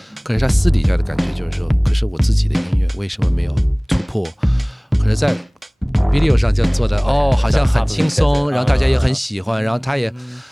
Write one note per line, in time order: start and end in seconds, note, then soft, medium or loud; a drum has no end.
0.16 closed hi-hat medium
0.36 0.48 F1 medium
0.49 0.79 F#1 loud
0.49 kick loud
0.49 closed hi-hat medium
0.84 1.82 F#1 loud
0.84 kick loud
0.84 closed hi-hat medium
1.19 snare loud
1.19 closed hi-hat loud
1.52 closed hi-hat medium
1.70 kick loud
1.86 kick loud
1.86 closed hi-hat medium
2.19 2.50 G#1 medium
2.19 kick medium
2.19 closed hi-hat medium
2.55 snare loud
2.55 closed hi-hat medium
2.73 kick medium
2.89 closed hi-hat medium
3.22 3.70 C#2 loud
3.22 kick loud
3.22 closed hi-hat medium
3.57 kick loud
3.57 closed hi-hat medium
3.91 snare loud
3.91 closed hi-hat loud
4.25 closed hi-hat medium
4.43 4.56 B1 medium
4.43 kick loud
4.60 closed hi-hat medium
4.92 5.22 G#1 medium
4.92 kick loud
4.92 closed hi-hat medium
5.28 snare loud
5.28 closed hi-hat medium
5.62 closed hi-hat medium
5.82 5.93 F1 medium
5.95 6.25 F#1 loud
5.95 kick loud
5.95 closed hi-hat medium
6.30 7.28 F#1 loud
6.30 kick loud
6.30 closed hi-hat medium
6.64 snare loud
6.64 closed hi-hat loud
6.98 closed hi-hat medium
7.32 kick loud
7.32 closed hi-hat medium
7.50 kick medium
7.65 7.95 G#1 medium
7.65 kick medium
7.65 closed hi-hat medium
8.00 snare loud
8.00 closed hi-hat medium
8.18 kick medium
8.35 closed hi-hat medium
8.67 9.08 C#2 loud
8.67 kick loud
8.67 closed hi-hat medium
9.03 kick loud
9.03 closed hi-hat medium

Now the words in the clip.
可是他私底下的感觉就是说，可是我自己的音乐为什么没有突破？可是，在 video 上就做的哦，好像很轻松，然后大家也很喜欢，然后他也